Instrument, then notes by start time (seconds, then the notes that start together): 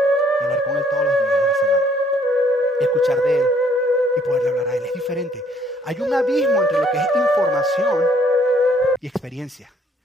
native american-style wooden flute
Already playing: C#5
0.19 D5
0.59 C#5
2.13 C#5
2.23 B4
6.00 C#5
6.08 B4
6.41 C#5
6.58 D5
6.73 D5
6.83 F#5
6.95 F#5
7.09 D5
7.37 D5
7.45 C#5
7.92 B4
8.78 C5